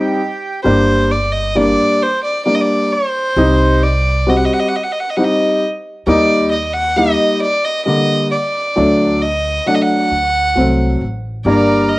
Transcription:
Already playing: G3 C4 D#4 G4
0.64 G1 G3 A#3 D4 C5
1.11 D5
1.32 D#5
1.55 G3 A#3 D4 D5
2.02 C5
2.24 D5
2.45 G3 A#3 D4 D5
2.55 D#5
2.60 D5
2.92 C5
3.36 C2 G3 C4 D#4
3.83 D5
4.27 G3 C4 F#4 D#5
4.36 F#5
4.44 D#5
4.53 F#5
4.59 D#5
4.68 F#5
4.76 D#5
4.83 F#5
4.92 D#5
5.00 F#5
5.10 D#5
5.16 G3 C4 D#4 F#5
5.24 D#5
6.07 D#2 G3 A#3 D#4 D5
6.52 D#5
6.73 F#5
6.96 G3 A#3 D#4 D#5
7.42 D5
7.65 D#5
7.86 D3 G3 A#3 D#5
8.31 D5
8.76 D2 F#3 A3 D4
9.22 D#5
9.66 F#3 A3 D4 F#5
9.74 D#5
9.81 F#5
10.11 D2
10.55 C2 F#3 A3 C4
11.01 A1
11.45 G1 G3 A#3 D4 A#4 D5
11.89 D#5

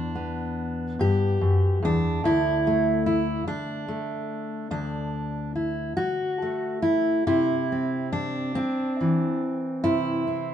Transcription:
Already playing: E2 D4
0.15 B3
0.99 G2 G4
1.41 F#2
1.82 E2 D4
2.24 D2 E4
2.67 A3
3.06 E4
3.48 D4, muted steel-string acoustic guitar stroke
3.88 A3
4.71 D2 D4
5.55 E4
5.97 F#4, muted steel-string acoustic guitar stroke
6.42 A3
6.82 E4
7.27 C3 E4
7.72 C4
8.13 D4
8.55 C4, muted steel-string acoustic guitar stroke
9.01 E3
9.84 C3 E4
10.27 C4

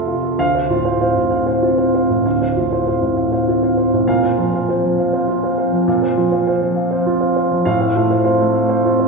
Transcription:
Already playing: F1 F2 A3 F4 A4 E5 F5
0.07 C3 F4
0.24 A4
0.39 D2 F5
0.55 C5 F5
0.70 A2 F4
0.85 C5 F5
1.01 C4 C5 F5
1.16 A2
1.31 F5
1.46 C5 F5
1.62 C4 F4
1.78 C5 F5
1.94 C5 F5
2.09 A2
2.26 D2 F5
2.41 C5 F5
2.57 A2 F4
2.73 C5 F5
2.87 C4 C5 F5
3.01 A2
3.17 F5
3.32 C5 F5
3.48 C4 F4
3.63 C5 F5
3.77 C5 F5
3.93 A2
4.08 A#2 F5
4.23 C5 F5
4.38 F3 F4
4.54 C5 F5
4.69 C4 C5 F5
4.84 F3
4.99 F5
5.13 C5 F5
5.28 C4 F4
5.44 C5 F5
5.58 C5 F5
5.72 F3
5.88 A#2 F5
6.02 C5 F5
6.16 F3 F4
6.32 C5 F5
6.47 C4 C5 F5
6.62 F3
6.76 F5
6.91 C5 F5
7.06 C4 F4
7.21 C5 F5
7.36 C5 F5
7.51 F3
7.65 A2 F5
7.81 C5 F5
7.96 A3 F4
8.11 C5 F5
8.24 C4 C5 F5
8.41 A3
8.55 F5
8.69 C5 F5
8.85 C4 F4
8.99 C5 F5

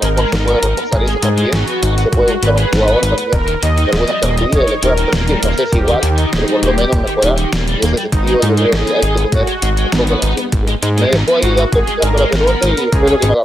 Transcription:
0.02 G#1 G#3 A#4, closed hi-hat
0.17 G#3, closed hi-hat
0.32 G#1 D#4, snare, closed hi-hat
0.47 B3, closed hi-hat
0.62 G#1 D#4, closed hi-hat
0.77 B3, closed hi-hat
0.92 G#1 G#4, kick, closed hi-hat
1.07 G#3, closed hi-hat
1.22 G#2 G#3, closed hi-hat
1.37 G#3, closed hi-hat
1.52 G#1 D#4 F#4, snare, closed hi-hat
1.67 B3, closed hi-hat
1.82 G#1 D#4, closed hi-hat
1.97 B3, closed hi-hat
2.12 G#1 F#4, kick, closed hi-hat
2.27 G#3, closed hi-hat
2.42 G#1 G#3 B4, closed hi-hat
2.57 G#3, closed hi-hat
2.72 G#1 D#4, snare, closed hi-hat
2.87 B3, closed hi-hat
3.02 G#1 D#4, closed hi-hat
3.17 B3, closed hi-hat
3.33 D#1 A#4, kick, closed hi-hat
3.47 D#3, closed hi-hat
3.62 D#2 D#3 D#5, closed hi-hat
3.77 D#3, closed hi-hat
3.92 D#1 A#3, snare, closed hi-hat
4.07 G3, closed hi-hat
4.22 D#1 A#3, closed hi-hat
4.37 G3, closed hi-hat
4.52 D#1 C#5, kick, closed hi-hat
4.67 D#3, closed hi-hat
4.82 D#1 D#3 A#4, closed hi-hat
4.97 D#3, closed hi-hat
5.12 D#1 A#3, snare, closed hi-hat
5.28 G3, closed hi-hat
5.43 D#1 A#3, closed hi-hat
5.58 G3, closed hi-hat
5.72 D#1 G4, kick, closed hi-hat
5.87 D#3, closed hi-hat
6.03 D#2 D#3, closed hi-hat
6.17 D#3 D#4, closed hi-hat
6.32 D#1 A#3 D#4, snare, closed hi-hat
6.47 G3, closed hi-hat
6.62 D#1 A#3 G4, closed hi-hat
6.77 G3, closed hi-hat
6.92 D#1, kick, closed hi-hat
7.07 D#3, closed hi-hat
7.22 D#1 D#3, closed hi-hat
7.37 D#3, closed hi-hat
7.52 D#1 A#3, snare, closed hi-hat
7.67 G3, closed hi-hat
7.82 D#1 A#3, closed hi-hat
7.97 G3, closed hi-hat
8.12 G#1 D#4, kick, closed hi-hat
8.27 G#3, closed hi-hat
8.42 G#2 G#3, closed hi-hat
8.57 G#3, closed hi-hat
8.72 G#1 D#4 G#4, snare, closed hi-hat
8.87 B3, closed hi-hat
9.02 G#1 D#4, closed hi-hat
9.18 B3, closed hi-hat
9.32 G#1 F#4, kick, closed hi-hat
9.47 G#3, closed hi-hat
9.62 G#1 G#3, closed hi-hat
9.77 G#3, closed hi-hat
9.92 G#1 B3 D#4, snare, closed hi-hat
10.07 B3, closed hi-hat
10.22 G#1 D#4, closed hi-hat
10.37 B3, closed hi-hat
10.52 G#1, kick, closed hi-hat
10.67 G#3, closed hi-hat
10.82 G#2 G#3, closed hi-hat
10.98 G#3, closed hi-hat
11.12 G#1 D#4, snare, closed hi-hat
11.28 B3, closed hi-hat
11.42 G#1 D#4 F#4, closed hi-hat
11.57 B3, closed hi-hat
11.72 G#1 G#4, kick, closed hi-hat
11.87 G#3, closed hi-hat
12.02 G#1 G#3 A#4, closed hi-hat
12.17 G#3, closed hi-hat
12.32 G#1 D#4, snare, closed hi-hat
12.47 B3, closed hi-hat
12.62 G#1 D#4, closed hi-hat
12.77 B3, closed hi-hat
12.92 C#2 G#4, kick, closed hi-hat
13.07 C#4, closed hi-hat
13.22 G#1 C#4, closed hi-hat

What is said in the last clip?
lo mejor se puede reforzar esa también, se puede buscar un jugador también de algunas características que le puedan permitir, no sé si igual, pero por lo menos mejorar, y en ese sentido yo creo que hay que tener un poco la similitud. Me dejó ahí dando, picando la pelota y espero que me la